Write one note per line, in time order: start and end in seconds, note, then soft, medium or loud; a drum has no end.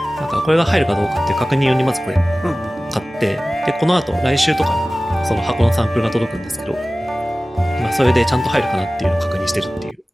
0.00 3.98 D2 medium
0.00 0.47 A2 medium
0.00 1.08 D3 medium
0.05 0.19 A#5 medium
0.17 0.31 A5 medium
0.17 tabla na medium
0.30 0.42 D6 medium
0.47 2.16 A2 soft
0.66 0.93 F5 medium
0.66 tabla tin medium
0.66 tabla ge medium
0.91 1.18 G5 medium
0.91 tabla na medium
1.04 1.69 D3 medium
1.04 tabla ke medium
1.17 1.43 A#5 loud
1.17 tabla na medium
1.17 tabla ge medium
1.41 1.68 A5 medium
1.66 2.78 D3 medium
1.66 1.92 G5 medium
1.66 tabla na medium
1.91 2.10 F5 medium
2.08 2.17 D#5 soft
2.16 4.57 A2 medium
2.16 2.90 D5 medium
2.16 tabla tin loud
2.16 tabla ge medium
2.64 tabla te medium
2.77 3.38 D3 medium
2.77 tabla te medium
2.90 tabla ke medium
3.02 tabla te medium
3.14 3.40 D#5 medium
3.14 tabla tin medium
3.38 5.18 D3 medium
3.38 3.88 F5 medium
3.38 tabla na medium
3.63 tabla na medium
3.88 tabla na medium
3.98 6.40 D2 medium
4.12 4.40 F5 medium
4.12 tabla tin medium
4.12 tabla ge medium
4.38 4.66 G5 medium
4.58 7.00 A2 medium
4.62 4.88 A#5 loud
4.62 tabla na medium
4.62 tabla ge medium
4.85 tabla te medium
4.90 5.15 A5 medium
5.10 5.39 G5 medium
5.10 tabla na medium
5.10 tabla ge medium
5.18 5.79 D3 medium
5.36 5.64 F5 medium
5.36 tabla ge medium
5.61 6.35 D5 medium
5.61 tabla tin loud
5.61 tabla ge medium
5.79 7.61 D3 medium
6.10 tabla te medium
6.23 tabla te medium
6.35 tabla ke medium
6.40 8.80 D2 medium
6.46 tabla te medium
6.59 tabla tin medium
6.72 6.85 D#5 medium
6.84 6.96 E5 medium
6.96 7.45 F5 medium
7.01 9.40 A2 soft
7.08 tabla na medium
7.57 8.21 D3 medium
7.57 7.83 F5 medium
7.57 tabla tin medium
7.57 tabla ge medium
7.81 8.06 G5 medium
8.05 8.31 A#5 loud
8.05 tabla na medium
8.05 tabla ge medium
8.21 9.91 D3 medium
8.30 8.56 A5 loud
8.30 tabla ge medium
8.55 8.80 G5 medium
8.55 tabla na medium
8.78 9.91 D2 medium
8.78 9.02 F5 medium
9.03 9.73 D5 medium
9.03 tabla tin loud
9.03 tabla ge loud
9.41 9.91 A2 medium
9.52 tabla te medium
9.65 tabla te medium
9.77 tabla ke medium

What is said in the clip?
なんかこれが入るかどうかっていう確認用にまずこれうんうん。買って、で、この後来週とかにその箱のサンプルが届くんですけど、今それでちゃんと入るかなっていうのを確認してるっていう。